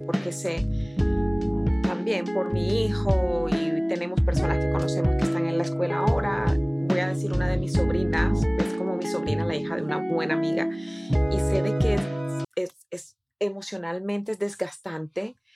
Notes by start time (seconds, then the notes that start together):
Already playing: C#3 C#4 E4 G#4 B4 D#5
0.14 snare, closed hi-hat
0.57 G#1, closed hi-hat
0.97 F#1 F#3 C#4 E4, kick, closed hi-hat
1.01 A3 G#4 G#5
1.41 G#1, closed hi-hat
1.67 A4, kick
1.84 snare, closed hi-hat
2.26 G#4, closed hi-hat
2.50 G#1
2.70 closed hi-hat
3.09 F#1 F#4, kick, closed hi-hat
3.52 E4, snare, closed hi-hat
3.95 closed hi-hat
4.17 C2, kick
4.33 C#2 C#3 C#4 D#5, kick, closed hi-hat
4.38 E4 G#4 A4
4.46 B4
4.79 closed hi-hat
5.05 F#4, kick
5.21 E4, snare, closed hi-hat
5.64 closed hi-hat
5.90 G#4
6.07 B1, kick, closed hi-hat
6.47 C#3 C#4 D#4 E4 G#4, kick, closed hi-hat
6.90 snare, closed hi-hat
7.32 G#1, closed hi-hat
7.74 F#1 F#3 C#4 E4 G#4, kick, closed hi-hat
7.78 A3 G#5
8.17 G#1, closed hi-hat
8.42 A4, kick
8.59 snare, closed hi-hat
9.02 G#4, closed hi-hat
9.26 G#1
9.89 F#4
10.31 E4
11.10 C#2 C#3 C#4 E4 B4 D#5 D#6, kick, closed hi-hat
11.14 E4 G#4 B4
11.55 closed hi-hat
11.80 F#4, kick
11.97 E4, snare, closed hi-hat
12.40 closed hi-hat